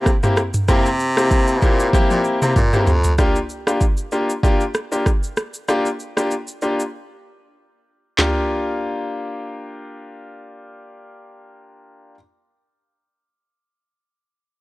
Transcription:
Already playing: C3
0.06 kick, cross-stick, shaker
0.23 A#3 C4 E4 G4, mid tom, shaker
0.37 cross-stick, shaker
0.54 mid tom, shaker
0.68 C3 A#3 C4 E4 G4, kick, cross-stick, shaker
0.86 shaker
1.00 shaker
1.17 A#3 C4 E4 G4, cross-stick, shaker
1.31 kick, shaker
1.47 shaker
1.62 A#2 A#3 C4 E4 G4, kick, shaker
1.80 shaker
1.93 A#3 C4 E4 G4, kick, high tom, shaker
2.10 A#2, high tom, shaker
2.24 shaker
2.42 C3 A#3 C4 E4 G4, mid tom, shaker
2.56 A#2, kick, mid tom, shaker
2.73 A#3 C4 E4 G4, mid tom, shaker
2.87 F2, floor tom, shaker
3.04 floor tom, shaker
3.18 A#3 D4 F4 G4, kick, cross-stick, shaker
3.36 shaker
3.50 shaker
3.67 A#3 D4 F4 G4, cross-stick, shaker
3.81 kick, shaker
3.97 shaker
4.12 A#3 D4 F4 G4, shaker
4.30 shaker
4.43 A#3 D4 F4 G4, kick, shaker
4.61 shaker
4.74 cross-stick, shaker
4.92 A#3 D4 F4 G4, shaker
5.06 kick, cross-stick, shaker
5.23 shaker
5.37 cross-stick, shaker
5.54 shaker
5.68 A#3 D4 F4 G4, cross-stick, shaker
5.86 shaker
6.00 shaker
6.17 A#3 D4 F4 G4, cross-stick, shaker
6.31 shaker
6.47 shaker
6.62 A#3 D4 F4 G4, shaker
6.80 shaker
8.18 A#3 D4 F4 G4, snare, clap, floor tom

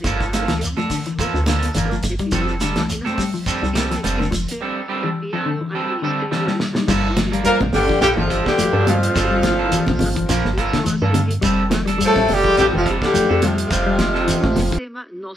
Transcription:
0.04 G1 F3 A#3 D4 A4, kick, closed hi-hat, shekere
0.21 kick, shekere
0.33 F3 A#3 A4, muted clean electric guitar stroke, snare, closed hi-hat, high conga, shekere
0.48 D2 E3, snare, closed hi-hat, high conga, shekere
0.61 closed hi-hat, shekere
0.77 F3 D4 A4, muted clean electric guitar stroke, high conga, shekere
0.90 D3, kick, open hi-hat, shekere
1.06 E3, closed hi-hat, shekere
1.19 F3 A#3 A4, muted clean electric guitar stroke, kick, snare, closed hi-hat, shekere
1.34 D2, shekere
1.46 D3 F3 A#3 D4 A4, snare, closed hi-hat, high conga, shekere
1.63 closed hi-hat, shekere
1.74 G1 E3 A#3 D4, closed hi-hat, shekere
1.91 F3, high conga, shekere
2.03 G1, kick, closed hi-hat, shekere
2.19 G3, kick, closed hi-hat, shekere
2.31 F1 F3 G3 C4 D4 A4, kick, closed hi-hat, shekere
2.48 shekere
2.61 D3 G3 D4 A4, muted clean electric guitar stroke, closed hi-hat, high conga, shekere
2.76 C2 E3, snare, closed hi-hat, high conga, shekere
2.90 closed hi-hat, shekere
3.05 C4 D4 A4, high conga, shekere
3.18 G3, kick, open hi-hat, shekere
3.34 F3, shekere
3.46 G3 C4 D4 A4, kick, closed hi-hat, shekere
3.62 C2 G3, shekere
3.75 G3 C4 D4 A4, snare, closed hi-hat, high conga, shekere
3.91 F3, snare, closed hi-hat, shekere
4.04 F1 G3 C4 D4 A4, closed hi-hat, shekere
4.19 D3, high conga, shekere
4.31 F1 F3, kick, closed hi-hat, shekere
4.48 closed hi-hat, shekere
4.61 G3 C4 D4 A4
4.88 G3 C4 D4 A4
5.04 E3
5.33 F3 C4 D4 A4
5.46 D3
5.61 E3
5.74 G3 C4 D4 A4
6.02 D3 G3 C4 D4 A4
6.31 E3 G3 C4 D4 A4, snare
6.48 G3, snare
6.60 snare
6.75 G3, snare
6.88 G1 F3 G3 A#3 D4 A4, kick, crash, shekere
7.17 F3, snare, closed hi-hat, high conga, shekere
7.32 G3 A#3 D4, muted clean electric guitar stroke, closed hi-hat
7.44 A#2 F3 G3 A#3 A#4, closed hi-hat, high conga, shekere
7.60 A#1, kick, high conga, low conga
7.73 G1 G2 D3 G3 G4, open hi-hat, low conga, shekere
7.89 F3, kick, snare
8.01 A#1 G2 D3 F3 G3 A#3 D4 G4 A4, snare, closed hi-hat, shekere
8.17 G1 F2 C3 E3 F3 F4, high conga
8.30 F3 D4 A4, muted clean electric guitar stroke, kick, closed hi-hat, shekere
8.45 G2 D3 G3 G4, kick, snare
8.58 G1 F3, closed hi-hat, high conga, shekere
8.73 G2 A#3 D4 A4
8.86 F2 A#2 F3 G3 F4, closed hi-hat, high conga, low conga, shekere
9.03 closed hi-hat
9.14 G1 F3 D4 A4, muted clean electric guitar stroke, kick, snare, closed hi-hat, high conga, shekere
9.31 G3
9.43 F3, kick, snare, closed hi-hat, high conga, shekere
9.59 A#3 D4 A4
9.70 E3, closed hi-hat, high conga, shekere
9.87 A#1, kick, snare, high conga, low conga
9.99 G1 F3, open hi-hat, low conga, shekere
10.15 E3, kick, closed hi-hat
10.29 A#1 F3 A#3 D4, muted clean electric guitar stroke, closed hi-hat, shekere
10.45 G1, snare, high conga
10.58 F3 A#3 D4 A4, kick, closed hi-hat, shekere
10.73 D3, kick, snare, closed hi-hat
10.84 G1 E3, closed hi-hat, high conga, shekere
11.02 G2 A#3 D4 A4
11.13 D3, closed hi-hat, high conga, low conga, shekere
11.31 closed hi-hat
11.41 F1 G3 C4 A4, muted clean electric guitar stroke, kick, closed hi-hat, high conga, shekere
11.70 F3, snare, closed hi-hat, high conga, shekere
11.86 G3 D4 A4, muted clean electric guitar stroke, snare, closed hi-hat
11.98 G3, closed hi-hat, high conga, shekere
12.05 A2 F3 A3 A4
12.16 A1, kick, snare, high conga
12.28 F1 G2 D3 G3 G4, open hi-hat, low conga, shekere
12.43 F3, kick
12.57 A1 G2 D3 G3 C4 D4 G4 A4, closed hi-hat, shekere
12.73 F1 F2 C3 E3 F3 F4, high conga
12.85 G3 C4 D4 A4, kick, closed hi-hat, shekere
13.02 G2 D3 G3 G4, kick, snare
13.14 F1 F3, closed hi-hat, high conga, shekere
13.29 F2 C4 D4 A4
13.42 F2 C3 F3 G3 F4, closed hi-hat, high conga, low conga, shekere
13.58 closed hi-hat
13.71 F1 G3 C4 D4, muted clean electric guitar stroke, kick, closed hi-hat, high conga, shekere
13.86 G3
13.99 F3, kick, snare, closed hi-hat, high conga, shekere
14.14 C4 D4 A4, snare
14.27 E3, closed hi-hat, high conga, shekere
14.43 A1, kick, snare, high conga
14.56 F1 F3, snare, open hi-hat, low conga, shekere
14.71 E3, kick, snare, closed hi-hat

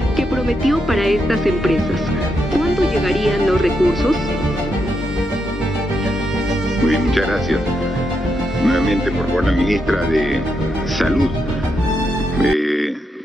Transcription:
0.01 D#1 D#2 D#3 G3 A#3 D#4 G4 A#4 D#5, taiko
0.15 D#2 A#3 D#4 D#5 G5
0.30 D#2 A#3 A#4 D#5
0.44 D#2 D#3 A#3 G4 A#4, taiko
0.60 D#2 A#3 D#4 F4 D#5 G5
0.74 D#2 A#3 D#4 A#4 D#5
0.89 D#2 D#3 A#3 G4 A#4
1.03 D#2 A#3 D#4 D#5 G5
1.18 D#2 D#3 A#3 D#4 G4 A#4, taiko
1.33 D#2 G3 A#3 D#5 G5
1.48 D#2 A#3 D#4 A#4 D#5
1.63 D#2 D#3 A#3 G4 A#4, taiko
1.78 D#2 A#3 D#5 G5, taiko high
1.92 D#2 G3 A#3 A#4 D#5, taiko low-mid
2.07 D#2 D#3 A#3 G4 A#4, taiko low-mid
2.21 D#2 A#3 D#4 D#5 G5, taiko low
2.35 D1 D2 D3 F3 A3 D4 F4 G4 A4 D5, taiko
2.50 D2 D4 F5 A5
2.65 D2 A3 D4 D5 F5
2.80 D2 D3 D4 A4 D5, taiko
2.94 D2 D4 F5 A5
3.09 D2 D4 D5 F5
3.24 D2 D3 D4 A4 D5
3.39 D2 D4 F5 A5
3.54 D2 D3 D4 A4 D5, taiko
3.68 D2 F3 D4 F5 A5
3.83 D2 D4 D5 F5
3.98 D2 D3 D4 A4 D5, taiko
4.12 D2 A3 D4 F5 A5
4.28 D2 F3 D4 D5 F5
4.41 D2 D3 D4 A4 D5
4.57 D2 D4 F5 A5
4.71 G1 G2 G3 A#3 G4 A#4, taiko
4.85 G2 A#3 G4 D5 G5
5.01 G1 G2 A#3 D4 A#4 D5
5.15 G2 G3 A#3 G4 A#4, taiko
5.30 G1 G2 A#3 G4 D5 G5
5.45 G2 A#3 G4 A#4 D5
5.59 G1 G2 G3 A#3 G4 A4 A#4
5.74 G2 A#3 G4 D5 G5
5.89 G1 G2 G3 A#3 G4 A#4, taiko
6.04 G2 A#3 D5 G5
6.19 G1 G2 A#3 G4 A#4 D5
6.33 G2 G3 A#3 G4 A#4, taiko
6.48 G1 G2 A#3 D4 D5 G5
6.63 G2 A#3 A#4 D5
6.78 G1 G2 G3 A#3 G4 A#4
6.93 G2 A#3 G4 D5 G5
7.07 F1 F2 F3 A3 C4 F4 G4 A4 C5 F5, taiko
7.22 F2 C4 F4 F5 A5
7.36 F1 F2 C4 C5 F5
7.50 F2 F3 C4 A4 C5, taiko
7.65 F1 F2 C4 F4 F5 A5
7.80 F2 C4 F4 C5 F5
7.95 F1 F2 F3 C4 A4 C5
8.09 F2 C4 F4 F5 A5
8.24 F1 F2 F3 C4 A4 C5, taiko
8.39 F2 A3 C4 F5 A5
8.54 F1 F2 C4 F4 C5 F5, taiko mid
8.68 F2 F3 C4 A4 C5, taiko
8.83 F1 F2 C4 F5 A5
8.98 F2 A3 C4 C5 F5, taiko mid
9.12 F1 F2 F3 C4 D4 A4 C5
9.27 F2 C4 F4 F5 A5
9.42 D#1 D#2 D#3 G3 A#3 D#4 G4 A#4 D#5, taiko
9.56 D#2 D#4 G5 A#5
9.71 D#2 A#3 D#4 D#5 G5
9.86 D#2 D#3 D#4 A#4 D#5, taiko
10.01 D#2 D#4 G5 A#5
10.15 D#2 D#4 D#5 G5
10.30 D#2 D#3 D#4 A#4 D#5
10.45 D#2 D#4 G5 A#5
10.59 D#2 D#3 D#4 A#4 D#5, taiko
10.74 D#2 G3 D#4 G5 A#5
10.89 D#2 D#4 D#5 G5, taiko mid
11.04 D#2 D#3 D#4 A#4 D#5, taiko
11.18 D#2 A#3 D#4 G5 A#5, taiko low-mid
11.33 D#2 G3 D#4 D#5 G5, taiko mid
11.48 D#2 D#3 D#4 A#4 D#5, taiko low-mid
11.63 D#2 D#4 G5 A#5, taiko low
11.78 F1 F2 F3 G3 A3 C4 G4 F5 A5, taiko, impact
11.93 C4
12.07 F4
12.22 C4
12.36 F3 G3 G5

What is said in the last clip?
que prometió para estas empresas, ¿Cuándo llegarían los recursos? Muy bien, muchas gracias. Nuevamente, por favor, la ministra de Salud, eh,